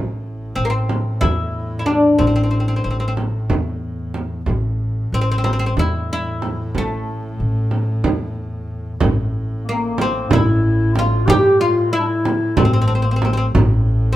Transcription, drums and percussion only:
0.89 frame drum
1.21 frame drum
1.86 frame drum
2.19 frame drum
3.17 frame drum
3.50 frame drum
4.14 frame drum
4.46 frame drum
5.45 frame drum
5.77 frame drum
6.42 frame drum
6.75 frame drum
7.71 frame drum
8.04 frame drum
9.00 frame drum, darbuka dum
9.34 darbuka ka
9.98 darbuka tek, frame drum
10.31 frame drum, darbuka dum
10.95 darbuka tek, frame drum
11.27 darbuka dum, frame drum
11.61 darbuka ka
12.25 darbuka tek, frame drum
12.57 frame drum, darbuka dum
13.22 darbuka tek, frame drum
13.55 darbuka dum, frame drum
13.88 darbuka ka

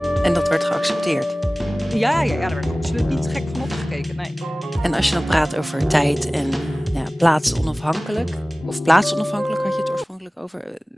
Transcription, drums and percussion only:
0.04 closed hi-hat
0.16 kick, closed hi-hat
0.35 closed hi-hat
0.53 closed hi-hat
0.73 snare, closed hi-hat
0.88 snare, clap, closed hi-hat
1.08 closed hi-hat
1.22 closed hi-hat
1.42 kick, closed hi-hat
1.56 closed hi-hat
1.60 snare
1.80 snare, closed hi-hat
1.91 closed hi-hat, high tom
2.12 closed hi-hat, high tom
2.28 closed hi-hat, mid tom
2.49 closed hi-hat, mid tom
2.63 closed hi-hat, floor tom
2.85 closed hi-hat, floor tom
2.98 kick, closed hi-hat
3.17 closed hi-hat
3.35 closed hi-hat
3.55 snare, closed hi-hat
3.70 snare, clap, closed hi-hat
4.04 closed hi-hat
4.25 closed hi-hat
4.37 closed hi-hat
4.61 closed hi-hat
4.72 kick, closed hi-hat
4.94 closed hi-hat
5.10 snare, clap, closed hi-hat
5.32 kick, closed hi-hat
5.45 closed hi-hat
5.68 closed hi-hat
5.80 kick, closed hi-hat
5.99 closed hi-hat
6.16 closed hi-hat
6.37 snare, closed hi-hat
6.52 snare, clap, closed hi-hat
6.86 kick, closed hi-hat
7.07 closed hi-hat
7.20 closed hi-hat
7.44 closed hi-hat
7.55 kick, closed hi-hat
7.77 closed hi-hat
7.93 snare, clap, closed hi-hat
8.14 closed hi-hat
8.28 closed hi-hat
8.51 closed hi-hat

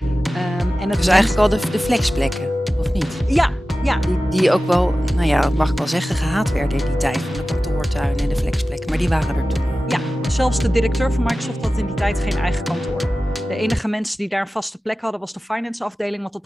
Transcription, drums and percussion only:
0.25 cross-stick, snare, closed hi-hat
0.60 kick, closed hi-hat
0.94 kick, closed hi-hat
1.27 closed hi-hat
1.62 cross-stick, snare, closed hi-hat
1.96 kick, closed hi-hat
2.32 closed hi-hat
2.67 kick, closed hi-hat
2.86 kick
3.01 cross-stick, snare, closed hi-hat
3.20 kick
3.36 kick, closed hi-hat
3.70 kick, closed hi-hat
4.03 kick, closed hi-hat
4.38 cross-stick, snare, closed hi-hat
4.72 kick, closed hi-hat
5.08 kick, closed hi-hat
5.43 closed hi-hat
5.78 cross-stick, snare, closed hi-hat
6.12 kick, closed hi-hat
6.46 kick, closed hi-hat
6.79 closed hi-hat
7.14 cross-stick, snare, closed hi-hat
7.35 closed hi-hat
7.49 kick, closed hi-hat
7.84 kick, closed hi-hat
8.04 kick
8.19 closed hi-hat
8.38 kick, closed hi-hat
8.53 kick, closed hi-hat
8.89 snare, closed hi-hat
9.07 kick, closed hi-hat
9.22 kick, closed hi-hat
9.55 kick, closed hi-hat
9.91 cross-stick, snare, closed hi-hat
10.24 kick, closed hi-hat
10.60 kick, closed hi-hat
10.95 closed hi-hat
11.30 cross-stick, snare, closed hi-hat
11.64 kick, closed hi-hat
11.98 kick, closed hi-hat
12.31 closed hi-hat
12.66 cross-stick, snare, closed hi-hat
13.00 kick, closed hi-hat
13.36 closed hi-hat
13.70 kick, closed hi-hat

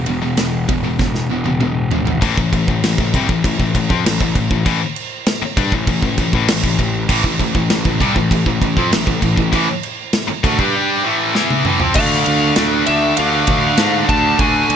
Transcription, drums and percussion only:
0.06 ride
0.37 snare, ride
0.69 kick, ride
0.99 kick, snare
1.15 snare
1.46 high tom
1.61 mid tom
1.91 floor tom
2.07 floor tom
2.22 kick, crash
2.38 kick
2.53 kick, crash
2.68 kick
2.84 snare, crash
2.98 kick
3.14 kick, crash
3.29 kick
3.44 kick, crash
3.60 kick
3.75 kick, crash
3.90 kick
4.06 snare, crash
4.21 kick
4.35 kick, crash
4.51 kick
4.66 kick, crash
4.96 crash
5.26 snare, crash
5.57 kick, crash
5.72 kick
5.87 kick, crash
6.02 kick
6.18 kick, crash
6.33 kick
6.48 snare, crash
6.64 kick
6.79 kick, crash
7.09 kick, crash
7.24 kick
7.40 kick, crash
7.55 kick
7.70 snare, crash
7.85 kick
8.01 kick, crash
8.16 kick
8.31 kick, crash
8.46 kick
8.62 kick, crash
8.77 kick
8.92 snare, crash
9.07 kick
9.22 kick, crash
9.37 kick
9.53 kick, crash
9.83 crash
10.13 snare, crash
10.44 kick, crash
10.59 kick
11.35 snare
11.50 high tom
11.65 mid tom
11.80 floor tom
11.94 kick, crash
12.26 ride
12.56 snare, ride
12.86 ride
13.17 ride
13.47 kick, ride
13.77 snare, ride
14.09 kick, ride
14.39 kick, ride
14.70 ride

